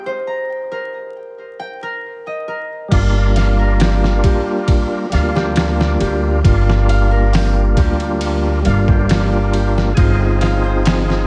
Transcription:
Already playing: G4 D#5 G5
0.06 C5
0.27 A#5
0.72 A#4
1.59 G5
1.83 A#4
2.27 D#5
2.48 A#4
2.88 G1 G3 A#3 F4, kick, crash, ride
2.93 D4 F4
3.36 F5, snare, ride
3.59 A#4
3.80 G5, snare, ride
4.04 snare
4.24 G4, kick, ride
4.68 kick, ride
5.10 D2 G3 A#3 F5, snare, ride
5.14 D4 F4
5.35 G4, snare
5.56 snare, ride
5.79 D5, snare
6.00 D2 G4, ride
6.42 G1 G3 A#3 F4, kick, ride
6.46 D4 F4
6.70 snare
6.89 F5, ride
7.11 A#4
7.33 G5, snare, open hi-hat
7.77 D2 G4, kick, ride
8.00 ride
8.21 ride
8.62 G3 A#3 F5, ride
8.66 G1 D4 F4
8.88 G4, kick
9.09 snare, ride
9.32 D5
9.53 G4, ride
9.78 snare
9.95 G1 C4 F4 G#4, kick, ride
9.99 D#4 F4
10.41 F5, snare, ride
10.64 C5
10.85 G#5, snare, ride
11.10 snare

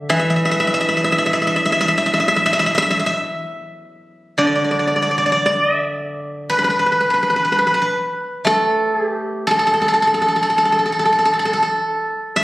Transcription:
Already playing: D3
0.09 E3 E5
0.19 E5
0.30 E5
0.36 E5
0.45 E5
0.51 E5
0.60 E5
0.67 E5
0.74 E5
0.81 E5
0.89 E5
0.97 E5
1.04 E5
1.12 E5
1.18 E5
1.26 E5
1.33 E5
1.42 E5
1.47 E5
1.56 E5
1.65 E5
1.72 E5
1.81 E5
1.88 E5
1.98 E5
2.06 E5
2.14 E5
2.20 E5
2.28 E5
2.36 E5
2.46 E5
2.53 E5
2.59 E5
2.66 E5
2.75 E5
2.82 E5
2.90 E5
2.99 E5
3.06 E5
4.38 D3 D5
4.47 D5
4.55 D5
4.64 D5
4.71 D5
4.79 D5
4.87 D5
4.96 D5
5.02 D5
5.11 D5
5.18 D5
5.26 D5
5.32 D5
5.46 D5
5.64 D#5
5.75 E5
6.50 B4
6.59 B4
6.64 B4
6.70 B4
6.79 B4
6.86 B4
6.92 B4
7.00 B4
7.10 B4
7.23 B4
7.30 B4
7.36 B4
7.45 B4
7.52 B4
7.59 B4
7.67 B4
7.74 B4
7.82 B4
8.45 A3 A4
9.07 G4
9.47 A4
9.59 A4
9.67 A4
9.74 A4
9.82 A4
9.88 A4
9.94 A4
10.02 A4
10.07 A4
10.14 A4
10.22 A4
10.28 A4
10.36 A4
10.43 A4
10.50 A4
10.58 A4
10.65 A4
10.72 A4
10.79 A4
10.86 A4
10.92 A4
10.99 A4
11.05 A4
11.12 A4
11.19 A4
11.25 A4
11.33 A4
11.39 A4
11.45 A4
11.53 A4
11.62 A4
12.36 E5

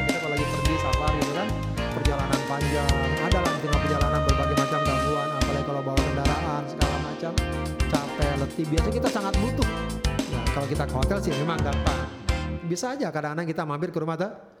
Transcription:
Already playing: C4 D4 D#4 F4 G4 A#4 D5 F5
0.09 snare, ride
0.23 muted clean electric guitar stroke, ride
0.37 E1 D#4 F4 A#4 C5, open hi-hat, ride
0.51 muted clean electric guitar stroke, snare, ride
0.65 F1 C4 D#4 F4 G#4 C5 D#5, kick, hi-hat pedal, ride
0.80 ride
0.93 C4 D#4 F4 G#4 D5, muted clean electric guitar stroke, kick, ride
1.01 D#5
1.07 F1 C4 D#4 G#4, kick, ride
1.21 muted clean electric guitar stroke, snare, ride
1.34 C4 D#4 G#4, ride
1.49 G#1, muted clean electric guitar stroke, ride
1.63 muted clean electric guitar stroke, ride
1.77 A#1 A#3 D4 F4 G#4 A#4 D5, ride
1.91 A#2, muted clean electric guitar stroke, ride
2.05 muted clean electric guitar stroke, kick, ride
2.19 A#1 A#3 D4 G#4, ride
2.33 A#4, muted clean electric guitar stroke, snare, ride
2.47 muted clean electric guitar stroke, snare, ride
2.61 D2 A#3 D4 G#4, open hi-hat, ride
2.75 A#3 D4 A#4, ride
2.89 D#2 A#3 D#4 F4 G4 A#4 C5 D#5, muted clean electric guitar stroke, kick, hi-hat pedal, ride
3.03 C4 F4 A#4, ride
3.16 A#3 C4 D#4 F4 G4 C5, ride
3.31 D#2 C5, muted clean electric guitar stroke, kick, ride
3.45 D5, snare, ride
3.59 muted clean electric guitar stroke, ride
3.67 D5
3.73 F2 C4 F4 G4 D#5, kick, ride
3.86 muted clean electric guitar stroke, snare, ride
4.01 D2, muted clean electric guitar stroke, kick, ride
4.15 muted clean electric guitar stroke, ride
4.29 D#2 C4 F4 G4, kick, ride
4.43 muted clean electric guitar stroke, ride
4.57 snare, ride
4.71 muted clean electric guitar stroke, ride
4.85 D2 C4 F4 G4, open hi-hat, ride
4.99 muted clean electric guitar stroke, snare, ride
5.40 D#2 A#3 C4 D#4 F4 G4 A#4 C5 D#5, kick, snare, crash
5.96 D#2 A#3 C4 D#4 F4 G4 A#4 C5 D#5, kick, snare
6.25 D#2 A#3 C4 D#4 F4 G4 A#4 C5 D#5, kick, snare
6.81 D#2 A#3 C4 D#4 F4 G4 A#4 C5 D#5, kick, snare, crash
7.37 D#2 A#3 C4 D#4 F4 F#4 G4 C5, kick, closed hi-hat
7.45 G4
7.52 A#3 F4 G4 A#4, closed hi-hat
7.65 muted clean electric guitar stroke, closed hi-hat
7.79 D2 C4 F4 G4 C5, kick, closed hi-hat
7.93 muted clean electric guitar stroke, snare
8.07 A#3 C4 F4 G4 A#4, closed hi-hat
8.21 D#2 A#3 C4 F4 G4 A#4, kick, closed hi-hat
8.36 muted clean electric guitar stroke, snare, closed hi-hat
8.49 muted clean electric guitar stroke, closed hi-hat
8.63 G3 A#3 C4 G4, muted clean electric guitar stroke, closed hi-hat
8.77 D#2 A#3 D#4 F4 G4 A#4, kick, closed hi-hat
8.85 C5
8.92 muted clean electric guitar stroke, closed hi-hat
9.06 snare
9.20 muted clean electric guitar stroke, snare, closed hi-hat
9.34 G#1 C4 F4 G4, kick, open hi-hat
9.48 muted clean electric guitar stroke, closed hi-hat
9.61 A1 A3 C4 E4 G4 A4 C5, kick, closed hi-hat
9.69 B4
9.77 closed hi-hat
9.90 muted clean electric guitar stroke, closed hi-hat
10.04 G1 A3 C4 E4 G4 A4 B4, kick, closed hi-hat
10.18 muted clean electric guitar stroke, snare
10.32 A1 C4 G4 B4, closed hi-hat
10.46 A2 G3 C4 E4 G4 B4, kick, closed hi-hat
10.60 muted clean electric guitar stroke, snare, closed hi-hat
10.74 D2 A3 D4 E4 F#4 C5, muted clean electric guitar stroke, closed hi-hat
10.88 muted clean electric guitar stroke, closed hi-hat
11.02 C2 A3 D4 E4 F#4 C5, kick, closed hi-hat
11.16 muted clean electric guitar stroke, closed hi-hat
11.30 E4 F#4 C5, snare
11.44 F#3 A3 C4 F#4, muted clean electric guitar stroke
11.58 D2, muted clean electric guitar stroke, mid tom
11.71 E4 F#4 C5, floor tom
11.86 D#2 G3 C4 D#4 F4 G4 C5, kick, snare
12.28 D#2 G3 C4 D#4 F4 G4 C5, kick, crash

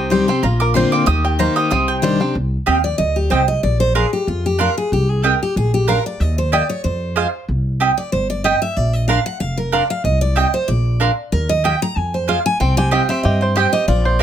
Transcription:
Already playing: C2 C3 C4 G4 D#6
0.10 D#3 G3 C4 G4 C5
0.28 C4 G4 C6
0.43 A#1 A#2 F4 A#5
0.60 A#4 D6
0.74 D3 A#3 C4 F4 C5 C6
0.92 C4 D6
1.06 D#2 D#3 G4 D#6
1.25 G4 G5
1.39 D#3 A#3 D#4 G4 C5 A#5
1.56 G4 D#6
1.71 C2 C3 C4 D#6
1.88 G5
2.02 D#3 G3 D4 G4 C5
2.20 C4 D4 G4
2.35 C2
2.66 D#2 C4 G4 D#5 F5 G5
2.84 D5
2.98 D2 D#5
3.16 G4
3.30 C2 C4 G4 C5 D#5 G5
3.48 D#5
3.63 A#1 D5
3.80 C5
3.95 D4 G#4 A#4 F5 C6
4.13 G4
4.27 F2 F4
4.46 G4
4.59 D4 A#4 F5 C6
4.78 G#4
4.92 C2 G4
5.10 G#4
5.23 C4 G4 A#4 D#5 G5
5.43 G4
5.56 A#1 G#4
5.74 G4
5.87 D4 A#4 F5 C6
6.06 D5
6.20 D#2 D#5
6.38 C5
6.52 A#3 G4 D5 D#5 G5
6.69 C#5
6.84 F2 C5
7.16 G#3 F4 C5 F5
7.48 C2
7.80 C4 G4 D#5 G5
7.98 D5
8.12 G1 C5
8.30 D5
8.44 C4 G4 D#5 G5
8.62 E5
8.77 A#1 D5
8.93 D#5
9.08 D4 A#4 F5 C6
9.26 F#5
9.40 F1 F5
9.57 A#4
9.72 D4 A#4 D5 F5 C6
9.90 F5
10.04 C2 D#5
10.21 D5
10.36 C4 G4 D#5 G5
10.54 C5
10.68 A#1 D5
11.00 D4 A#4 F5 C6
11.32 D#2 A#4
11.49 D#5
11.64 A#3 G4 D#5 G5
11.82 A#5
11.96 F2 G#5
12.14 C5
12.28 G#3 F4 C5 F5
12.46 G#5
12.60 C2 C4 G5
12.77 G4 G#5
12.91 C4 G4 D#5 F5 G5
13.09 C4 E5
13.23 G2 G4 D#5
13.41 G4 C5
13.56 C4 G4 C5 D#5 G5
13.73 G4 D#5
13.88 A#1 F4 D5
14.05 C5
14.19 D4

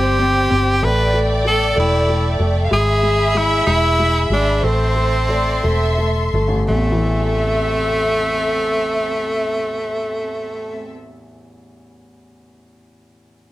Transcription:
Already playing: G1 C4 G4 C5 D5 G5
0.19 C4
0.50 G1 C4
0.83 A1 A3 A4 B4 D5 E5
1.14 A3
1.45 A3 A4
1.76 E1 A3 E4
2.08 A3
2.40 F1 A3
2.65 F5
2.70 G#1 G#3 G#4 E5 B5
3.03 G#3
3.34 G#3 E4
3.67 E1 G#3 E4
3.99 G#3
4.30 G#1 G#3 D4
4.61 A1 A3 C4 A4 C5 C6
4.95 A3
5.29 A3 D5
5.64 E1 A3 E5
5.98 A3
6.33 G1 A3
6.48 A1
6.68 A1 E2 A3 C4 A4 E5
6.92 E3

